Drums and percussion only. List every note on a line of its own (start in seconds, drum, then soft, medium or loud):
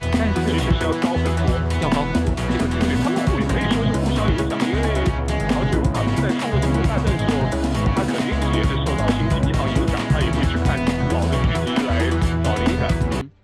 0.03 closed hi-hat soft
0.14 snare loud
0.14 clap loud
0.14 closed hi-hat soft
0.14 closed hi-hat medium
0.36 closed hi-hat medium
0.36 open hi-hat medium
0.48 snare medium
0.48 closed hi-hat soft
0.58 closed hi-hat soft
0.58 closed hi-hat medium
0.71 kick loud
0.81 closed hi-hat medium
0.92 closed hi-hat soft
1.03 snare loud
1.03 clap loud
1.03 closed hi-hat soft
1.03 closed hi-hat medium
1.15 snare medium
1.26 closed hi-hat medium
1.37 closed hi-hat soft
1.47 kick loud
1.47 closed hi-hat soft
1.47 closed hi-hat medium
1.70 closed hi-hat medium
1.82 closed hi-hat soft
1.92 snare loud
1.92 clap loud
1.92 closed hi-hat loud
1.92 closed hi-hat soft
2.15 snare loud
2.15 closed hi-hat medium
2.27 kick medium
2.27 closed hi-hat soft
2.37 closed hi-hat soft
2.37 closed hi-hat medium
2.49 snare medium
2.59 snare loud
2.59 closed hi-hat medium
2.71 closed hi-hat soft
2.82 snare medium
2.82 clap loud
2.82 closed hi-hat soft
2.82 closed hi-hat medium
2.87 snare medium
2.87 closed hi-hat medium
2.93 snare medium
2.93 closed hi-hat medium
2.99 snare loud
2.99 closed hi-hat medium
3.04 snare loud
3.04 closed hi-hat medium
3.16 snare loud
3.16 closed hi-hat soft
3.16 closed hi-hat medium
3.26 kick loud
3.26 closed hi-hat medium
3.26 closed hi-hat soft
3.40 snare soft
3.49 kick loud
3.49 closed hi-hat medium
3.49 high conga medium
3.49 low conga medium
3.61 closed hi-hat soft
3.71 snare loud
3.71 clap loud
3.71 closed hi-hat soft
3.71 closed hi-hat medium
3.83 low conga medium
3.94 closed hi-hat medium
3.94 open hi-hat medium
4.06 snare soft
4.06 closed hi-hat soft
4.16 closed hi-hat medium
4.16 closed hi-hat soft
4.28 kick loud
4.38 closed hi-hat medium
4.50 closed hi-hat soft
4.61 snare loud
4.61 clap loud
4.61 closed hi-hat loud
4.61 closed hi-hat soft
4.73 snare medium
4.83 closed hi-hat medium
4.95 closed hi-hat soft
5.06 kick loud
5.06 closed hi-hat medium
5.06 closed hi-hat soft
5.28 closed hi-hat medium
5.28 high conga medium
5.40 closed hi-hat soft
5.50 snare loud
5.50 clap loud
5.50 closed hi-hat soft
5.50 closed hi-hat medium
5.62 low conga medium
5.72 kick medium
5.72 closed hi-hat medium
5.84 kick loud
5.84 closed hi-hat soft
5.84 high conga medium
5.95 closed hi-hat medium
5.95 closed hi-hat soft
6.06 snare medium
6.16 snare medium
6.16 closed hi-hat medium
6.29 snare loud
6.29 closed hi-hat soft
6.40 clap loud
6.40 closed hi-hat medium
6.40 closed hi-hat soft
6.52 low conga medium
6.62 closed hi-hat medium
6.62 high conga medium
6.74 closed hi-hat soft
6.84 kick loud
6.84 closed hi-hat medium
6.84 closed hi-hat soft
6.96 snare soft
7.07 kick loud
7.07 closed hi-hat medium
7.07 high conga medium
7.07 low conga medium
7.19 closed hi-hat soft
7.28 snare loud
7.28 clap loud
7.28 closed hi-hat medium
7.28 closed hi-hat soft
7.41 low conga medium
7.51 closed hi-hat medium
7.51 open hi-hat medium
7.64 snare soft
7.64 closed hi-hat soft
7.75 closed hi-hat soft
7.75 closed hi-hat loud
7.86 kick medium
7.97 snare medium
7.97 closed hi-hat medium
8.02 snare medium
8.02 closed hi-hat medium
8.08 snare medium
8.08 closed hi-hat medium
8.08 closed hi-hat soft
8.13 snare medium
8.13 closed hi-hat medium
8.19 snare loud
8.19 clap loud
8.19 closed hi-hat soft
8.19 closed hi-hat medium
8.31 snare medium
8.41 closed hi-hat medium
8.53 closed hi-hat soft
8.63 kick loud
8.63 closed hi-hat medium
8.63 closed hi-hat soft
8.86 closed hi-hat medium
8.86 high conga medium
8.98 closed hi-hat soft
9.09 snare loud
9.09 clap loud
9.09 closed hi-hat medium
9.09 closed hi-hat soft
9.20 low conga medium
9.30 kick loud
9.30 closed hi-hat medium
9.43 kick loud
9.43 closed hi-hat soft
9.43 high conga medium
9.54 kick medium
9.54 closed hi-hat medium
9.54 closed hi-hat soft
9.66 snare soft
9.76 kick medium
9.76 closed hi-hat medium
9.87 kick loud
9.87 closed hi-hat medium
9.87 closed hi-hat soft
9.98 snare soft
9.98 clap loud
9.98 closed hi-hat soft
10.10 kick medium
10.10 closed hi-hat medium
10.10 low conga medium
10.21 kick loud
10.21 closed hi-hat medium
10.21 high conga medium
10.33 snare soft
10.33 closed hi-hat soft
10.43 kick loud
10.43 closed hi-hat medium
10.43 closed hi-hat soft
10.55 snare soft
10.65 kick loud
10.65 closed hi-hat medium
10.65 high conga medium
10.65 low conga medium
10.77 closed hi-hat soft
10.87 snare loud
10.87 clap loud
10.87 closed hi-hat medium
10.87 closed hi-hat soft
11.00 low conga medium
11.10 closed hi-hat medium
11.10 open hi-hat medium
11.22 snare soft
11.22 closed hi-hat soft
11.32 closed hi-hat medium
11.32 closed hi-hat soft
11.44 kick loud
11.55 closed hi-hat medium
11.67 closed hi-hat soft
11.77 snare loud
11.77 clap loud
11.77 closed hi-hat soft
11.77 closed hi-hat medium
11.90 snare medium
12.00 closed hi-hat medium
12.11 closed hi-hat soft
12.21 kick loud
12.21 closed hi-hat soft
12.21 closed hi-hat medium
12.45 closed hi-hat medium
12.45 high conga medium
12.56 closed hi-hat soft
12.67 snare loud
12.67 clap loud
12.67 closed hi-hat loud
12.67 closed hi-hat soft
12.78 low conga medium
12.89 kick medium
12.89 closed hi-hat medium
13.01 kick loud
13.01 closed hi-hat soft
13.01 high conga medium
13.12 closed hi-hat medium
13.12 closed hi-hat soft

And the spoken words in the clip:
但是其实是要高很多，要高很多。这个是对他们互可以说是互相影响，因为乔治·卢卡斯在创作《星球大战》的时候，他肯定是也是受到《星际迷航》影响，他也会去看老的剧集来找灵感。嗯哼。